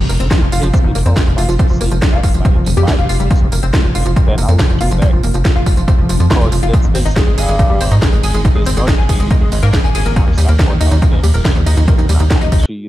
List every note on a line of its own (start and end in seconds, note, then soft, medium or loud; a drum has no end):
0.09 0.18 F1 loud
0.09 0.13 A#3 medium
0.09 open hi-hat loud
0.09 tambourine medium
0.20 0.29 F1 medium
0.20 0.24 C4 medium
0.20 closed hi-hat medium
0.20 tambourine soft
0.31 0.37 F3 medium
0.31 kick loud
0.31 snare loud
0.31 closed hi-hat medium
0.31 tambourine soft
0.41 0.50 F1 medium
0.41 0.47 F3 medium
0.52 0.61 F1 loud
0.52 0.61 F4 medium
0.52 open hi-hat loud
0.52 tambourine medium
0.63 0.72 F1 loud
0.63 0.69 F3 medium
0.63 closed hi-hat medium
0.63 tambourine soft
0.74 0.77 C4 medium
0.74 kick loud
0.74 closed hi-hat medium
0.74 tambourine soft
0.84 0.93 F1 medium
0.84 0.93 D#3 medium
0.95 1.04 F1 loud
0.95 0.99 A#3 medium
0.95 open hi-hat loud
0.95 tambourine medium
1.06 1.14 F2 medium
1.06 1.09 C4 medium
1.06 closed hi-hat medium
1.06 tambourine soft
1.16 1.22 F3 medium
1.16 kick loud
1.16 snare loud
1.16 closed hi-hat medium
1.16 tambourine soft
1.27 1.36 F1 medium
1.27 1.33 F3 medium
1.27 tambourine soft
1.38 1.46 F1 loud
1.38 1.47 F4 medium
1.38 open hi-hat loud
1.38 tambourine medium
1.49 1.57 F1 medium
1.49 1.54 F3 medium
1.49 closed hi-hat medium
1.49 tambourine soft
1.59 1.63 C4 medium
1.59 kick loud
1.59 closed hi-hat medium
1.59 tambourine soft
1.70 1.79 F1 medium
1.70 1.79 F3 medium
1.81 1.89 F1 loud
1.81 1.84 A#3 medium
1.81 open hi-hat loud
1.81 tambourine medium
1.91 2.00 F1 medium
1.91 1.95 F3 medium
1.91 closed hi-hat medium
1.91 tambourine soft
2.02 2.08 F3 medium
2.02 kick loud
2.02 snare loud
2.02 closed hi-hat medium
2.13 2.21 F1 medium
2.13 2.19 F4 medium
2.23 2.32 F1 loud
2.23 2.32 F4 medium
2.23 kick medium
2.23 open hi-hat loud
2.23 tambourine medium
2.34 2.43 F1 loud
2.34 2.40 F3 medium
2.34 closed hi-hat medium
2.34 tambourine soft
2.45 2.48 C4 medium
2.45 kick loud
2.45 closed hi-hat medium
2.45 tambourine soft
2.56 2.64 F1 medium
2.56 2.64 F3 medium
2.66 2.75 F1 loud
2.66 2.75 F2 medium
2.66 open hi-hat loud
2.66 tambourine medium
2.77 2.86 F2 medium
2.77 2.83 G3 loud
2.77 closed hi-hat medium
2.77 tambourine soft
2.88 2.94 F3 medium
2.88 kick loud
2.88 snare loud
2.88 closed hi-hat medium
2.88 tambourine soft
2.98 3.07 F1 medium
2.98 3.04 F4 medium
2.98 tambourine soft
3.09 3.18 F1 loud
3.09 3.18 F4 medium
3.09 open hi-hat loud
3.09 tambourine medium
3.20 3.29 F1 medium
3.20 3.29 G3 medium
3.20 closed hi-hat medium
3.20 tambourine soft
3.31 3.34 F3 medium
3.31 kick loud
3.31 closed hi-hat medium
3.31 tambourine soft
3.41 3.50 F1 medium
3.41 3.47 F2 medium
3.52 3.61 F1 loud
3.52 3.56 A#3 medium
3.52 open hi-hat loud
3.52 tambourine medium
3.63 3.71 F1 medium
3.63 3.66 C4 medium
3.63 closed hi-hat medium
3.63 tambourine soft
3.73 3.79 F3 medium
3.73 kick loud
3.73 snare loud
3.73 closed hi-hat medium
3.73 tambourine soft
3.84 3.93 F1 medium
3.84 3.90 F3 medium
3.95 4.04 F1 loud
3.95 4.04 F4 medium
3.95 open hi-hat loud
3.95 tambourine medium
4.06 4.14 F1 medium
4.06 4.12 F3 medium
4.06 closed hi-hat soft
4.06 tambourine soft
4.16 4.20 C4 medium
4.16 kick loud
4.16 closed hi-hat medium
4.16 tambourine soft
4.27 4.36 F1 medium
4.27 4.36 D#3 medium
4.38 4.46 F1 loud
4.38 4.41 A#3 medium
4.38 open hi-hat loud
4.38 tambourine medium
4.48 4.57 F2 medium
4.48 4.52 C4 medium
4.48 closed hi-hat medium
4.48 tambourine soft
4.59 4.65 F3 medium
4.59 kick loud
4.59 snare loud
4.59 closed hi-hat medium
4.59 tambourine soft
4.70 4.79 F1 medium
4.70 4.76 F3 medium
4.70 tambourine soft
4.81 4.89 F1 loud
4.81 4.89 F4 medium
4.81 open hi-hat loud
4.81 tambourine medium
4.91 5.00 F1 medium
4.91 4.97 F3 medium
4.91 closed hi-hat medium
4.91 tambourine soft
5.02 5.06 C4 medium
5.02 kick loud
5.02 closed hi-hat medium
5.02 tambourine soft
5.13 5.21 F1 medium
5.13 5.22 F3 medium
5.23 5.32 F1 loud
5.23 5.27 A#3 medium
5.23 open hi-hat loud
5.23 tambourine medium
5.34 5.43 F1 medium
5.34 5.38 F3 medium
5.34 closed hi-hat medium
5.34 tambourine soft
5.45 5.51 F3 medium
5.45 kick loud
5.45 snare loud
5.45 closed hi-hat medium
5.45 tambourine soft
5.56 5.64 F1 medium
5.56 5.62 F4 medium
5.66 5.75 F1 loud
5.66 5.75 F4 medium
5.66 kick medium
5.66 open hi-hat loud
5.66 tambourine medium
5.77 5.86 F1 loud
5.77 5.83 F3 medium
5.77 closed hi-hat medium
5.77 tambourine soft
5.88 5.91 C4 medium
5.88 kick loud
5.88 closed hi-hat medium
5.88 tambourine soft
5.99 6.07 F1 medium
5.99 6.07 F3 medium
6.09 6.18 F1 loud
6.09 6.15 F3 medium
6.09 open hi-hat loud
6.09 tambourine medium
6.20 6.29 F2 medium
6.20 6.26 F3 medium
6.20 closed hi-hat soft
6.20 tambourine soft
6.31 6.39 D#3 medium
6.31 kick loud
6.31 snare loud
6.31 closed hi-hat medium
6.31 tambourine soft
6.41 6.50 F1 medium
6.41 6.50 F3 medium
6.41 closed hi-hat soft
6.41 tambourine soft
6.52 6.61 F1 loud
6.52 6.56 F3 medium
6.52 open hi-hat loud
6.52 tambourine medium
6.63 6.71 F1 medium
6.63 6.66 F4 medium
6.63 closed hi-hat soft
6.63 tambourine soft
6.74 6.77 G#3 medium
6.74 kick loud
6.74 closed hi-hat medium
6.74 tambourine soft
6.84 6.93 G#1 medium
6.84 6.90 G#2 medium
6.95 7.04 G#1 loud
6.95 6.98 C4 medium
6.95 open hi-hat loud
6.95 ride medium
6.95 tambourine medium
7.05 7.14 G#1 medium
7.05 7.09 D#4 medium
7.05 closed hi-hat medium
7.05 tambourine soft
7.16 7.22 G#3 medium
7.16 kick loud
7.16 snare loud
7.16 closed hi-hat medium
7.16 tambourine soft
7.27 7.36 G#1 medium
7.27 7.33 G#3 medium
7.38 7.46 G#1 loud
7.38 7.47 G#4 medium
7.38 open hi-hat loud
7.38 ride medium
7.38 tambourine medium
7.49 7.57 G#1 medium
7.49 7.54 G#3 medium
7.49 closed hi-hat medium
7.49 tambourine soft
7.59 7.63 D#4 medium
7.59 kick loud
7.59 closed hi-hat medium
7.59 tambourine soft
7.70 7.79 G#1 medium
7.70 7.79 G3 medium
7.81 7.89 G#1 loud
7.81 7.84 C4 medium
7.81 open hi-hat loud
7.81 ride medium
7.81 tambourine medium
7.91 8.00 G#2 medium
7.91 7.95 D#4 medium
7.91 closed hi-hat medium
7.91 tambourine soft
8.02 8.08 G#3 medium
8.02 kick loud
8.02 snare loud
8.02 closed hi-hat medium
8.02 tambourine soft
8.13 8.21 G#1 medium
8.13 8.19 G#3 medium
8.13 tambourine soft
8.23 8.32 G#1 loud
8.23 8.32 G#4 medium
8.23 open hi-hat loud
8.23 ride medium
8.23 tambourine medium
8.34 8.43 G#1 medium
8.34 8.40 G#3 medium
8.34 closed hi-hat soft
8.34 tambourine soft
8.45 8.48 D#4 medium
8.45 kick loud
8.45 closed hi-hat medium
8.45 tambourine soft
8.56 8.64 G#1 medium
8.56 8.64 G#3 medium
8.66 8.75 G#1 loud
8.66 8.70 C4 medium
8.66 open hi-hat loud
8.66 ride medium
8.66 tambourine medium
8.77 8.86 G#1 medium
8.77 8.81 G#3 medium
8.77 closed hi-hat medium
8.77 tambourine soft
8.88 8.94 G#3 medium
8.88 kick loud
8.88 snare loud
8.88 closed hi-hat medium
8.88 tambourine soft
8.98 9.07 G#1 medium
8.98 9.04 G#4 medium
9.09 9.18 G#1 loud
9.09 9.18 G#4 medium
9.09 kick medium
9.09 open hi-hat loud
9.09 ride medium
9.09 tambourine medium
9.20 9.29 G#1 medium
9.20 9.26 G#3 medium
9.20 closed hi-hat medium
9.20 tambourine soft
9.31 9.34 D#4 medium
9.31 kick loud
9.31 closed hi-hat medium
9.31 tambourine soft
9.41 9.50 G#1 medium
9.41 9.50 G#3 medium
9.52 9.61 G#1 loud
9.52 9.61 G#2 medium
9.52 open hi-hat loud
9.52 ride medium
9.52 tambourine medium
9.63 9.71 G#2 medium
9.63 9.69 A#3 loud
9.63 closed hi-hat medium
9.63 tambourine soft
9.73 9.79 G#3 medium
9.73 kick loud
9.73 snare loud
9.73 closed hi-hat medium
9.73 tambourine soft
9.84 9.93 G#1 medium
9.84 9.90 G#4 medium
9.84 tambourine soft
9.95 10.04 G#1 loud
9.95 10.04 G#4 medium
9.95 open hi-hat loud
9.95 ride medium
9.95 tambourine medium
10.06 10.14 G#1 medium
10.06 10.14 A#3 medium
10.06 closed hi-hat medium
10.06 tambourine soft
10.16 10.20 D#3 medium
10.16 kick loud
10.16 closed hi-hat medium
10.16 tambourine soft
10.27 10.33 D#2 medium
10.27 10.36 D#2 medium
10.38 10.46 D#2 loud
10.38 10.41 G3 medium
10.38 open hi-hat loud
10.38 ride medium
10.38 tambourine medium
10.48 10.57 D#2 medium
10.48 10.52 A#3 medium
10.48 closed hi-hat medium
10.48 tambourine soft
10.59 10.65 D#3 medium
10.59 kick loud
10.59 snare loud
10.59 closed hi-hat medium
10.59 tambourine soft
10.70 10.79 D#2 medium
10.70 10.76 D#3 medium
10.81 10.89 D#2 loud
10.81 10.89 D#4 medium
10.81 open hi-hat loud
10.81 ride medium
10.81 tambourine medium
10.91 11.00 D#2 medium
10.91 10.97 D#3 medium
10.91 closed hi-hat medium
10.91 tambourine soft
11.02 11.06 A#3 medium
11.02 kick loud
11.02 closed hi-hat medium
11.02 tambourine soft
11.13 11.21 D#2 medium
11.13 11.22 C#3 medium
11.23 11.32 D#2 loud
11.23 11.27 G3 medium
11.23 open hi-hat loud
11.23 ride medium
11.23 tambourine medium
11.34 11.43 D#1 medium
11.34 11.38 A#3 medium
11.34 closed hi-hat medium
11.34 tambourine soft
11.45 11.51 D#3 medium
11.45 kick loud
11.45 snare loud
11.45 closed hi-hat medium
11.45 tambourine soft
11.55 11.64 D#2 medium
11.55 11.61 D#3 medium
11.55 tambourine soft
11.66 11.75 D#2 loud
11.66 11.75 D#4 medium
11.66 open hi-hat loud
11.66 ride medium
11.66 tambourine medium
11.77 11.86 D#2 medium
11.77 11.83 D#3 medium
11.77 closed hi-hat medium
11.77 tambourine soft
11.88 11.91 A#3 medium
11.88 kick loud
11.88 closed hi-hat medium
11.88 tambourine soft
11.98 12.07 D#2 medium
11.98 12.07 D#3 medium
11.98 closed hi-hat soft
11.98 tambourine soft
12.09 12.18 D#2 loud
12.09 12.13 G3 medium
12.09 open hi-hat loud
12.09 ride medium
12.09 tambourine medium
12.20 12.29 D#2 medium
12.20 12.23 D#3 medium
12.20 closed hi-hat medium
12.20 tambourine soft
12.31 12.36 D#3 medium
12.31 kick loud
12.31 snare loud
12.31 closed hi-hat medium
12.31 tambourine soft
12.41 12.50 D#2 medium
12.41 12.47 D#4 medium
12.41 closed hi-hat soft
12.41 tambourine soft
12.52 12.61 D#2 medium
12.52 12.61 D#4 medium
12.52 kick medium
12.52 open hi-hat loud
12.52 ride medium
12.52 tambourine medium
12.63 closed hi-hat medium
12.63 tambourine soft